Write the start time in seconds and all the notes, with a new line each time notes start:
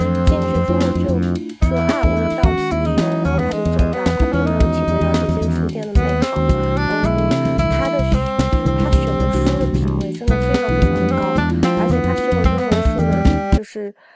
Already playing: E3 A3 D4 A4
0.00 F2 C4, hi-hat pedal
0.15 ride
0.27 E3 A3 D4 G4, kick, ride
0.42 snare, ride
0.54 F2, hi-hat pedal
0.68 F2 A3 D4 E4 F4, ride
0.80 snare, ride
0.95 F2, ride
1.08 F2, hi-hat pedal
1.22 snare, ride
1.35 ride
1.49 ride
1.62 E2 E4, kick, hi-hat pedal
1.76 snare, ride
1.89 snare, ride
2.03 E2 E3 A3 D4 A4, kick, ride
2.16 hi-hat pedal
2.30 muted fretless electric bass stroke, snare, ride
2.43 E2 D#3 G#3 C#4 F#4, kick, ride
2.58 muted fretless electric bass stroke, snare, ride
2.70 D#2 E4, hi-hat pedal
2.84 E3 G#3 C#4 D#4, ride
2.98 E3, snare, ride
3.12 ride
3.24 D#2 C#4, hi-hat pedal
3.39 E2 B3, ride
3.51 G#3, muted fretless electric bass stroke, ride
3.65 E2, ride
3.79 G#3, kick, hi-hat pedal
3.93 B3, ride
4.06 E2, snare, ride
4.19 G#3 C#4 D#4 E4, kick, ride
4.32 E2 C#4, hi-hat pedal
4.46 D#4, ride
4.59 D#3 G#3 C#4 F#4, kick, ride
4.74 ride
4.87 E2, hi-hat pedal
4.99 E2 D#3 G#3 C#4 F#4, ride
5.14 snare, ride
5.28 E2, snare, ride
5.41 E2, hi-hat pedal
5.55 ride
5.69 ride
5.83 ride
5.95 D#2 B3, kick, hi-hat pedal
6.09 ride
6.22 C4, snare, ride
6.35 D#2 D#3 G#3 C#4 F#4, ride
6.48 C2 E3 A3 D4 F#4, kick, hi-hat pedal
6.63 ride
6.77 D4, ride
6.90 muted fretless electric bass stroke, ride
7.03 B1 E4, hi-hat pedal, high conga
7.17 E3 A3 D4 A4, ride
7.30 C3, snare, ride
7.45 snare, ride, high conga
7.56 B1 E4, snare, hi-hat pedal, high conga, low conga
7.70 C2, snare, ride
7.85 ride
7.99 C2, ride
8.12 C4, kick, hi-hat pedal, high conga
8.26 ride
8.38 C2, snare, ride
8.52 E3 A3 D4 E4, muted fretless electric bass stroke, kick, ride
8.65 C2 C4, hi-hat pedal, low conga
8.80 snare, ride, high conga
8.92 E3 A3 D4 G4, kick, ride
9.07 snare, ride
9.19 C2, hi-hat pedal, high conga
9.33 C2 E3 A3 D4 F#4, ride
9.46 snare, ride
9.60 C2, snare, ride, high conga
9.73 C2, hi-hat pedal, high conga, low conga
9.88 ride
10.01 ride
10.14 ride
10.27 B1 B3, kick, hi-hat pedal, high conga
10.42 snare, ride
10.54 snare, ride
10.68 B1 E3 A3 D4 E4, ride
10.81 F2 E3 A3 D4 G4, kick, hi-hat pedal, low conga
10.96 snare, ride, high conga
11.08 C4, ride
11.22 muted fretless electric bass stroke, ride
11.35 E2 D4, hi-hat pedal, high conga
11.49 A3 D4 E4 F4, ride
11.63 F3 C4, snare, ride
11.77 snare, ride, high conga
11.90 E2 B3, snare, hi-hat pedal, low conga
12.04 F2, ride
12.18 muted fretless electric bass stroke, ride
12.31 F2, ride
12.44 C4, kick, hi-hat pedal, high conga
12.58 B3, snare, ride
12.71 F2 A3, snare, ride
12.85 E3 A3 D4 A4, kick, ride
12.98 E2 G3, hi-hat pedal, low conga
13.12 ride, high conga
13.25 D#2 B3 C#4 D#4, kick, snare, high conga
13.52 D#2 B3 C#4 D#4, kick, snare, high conga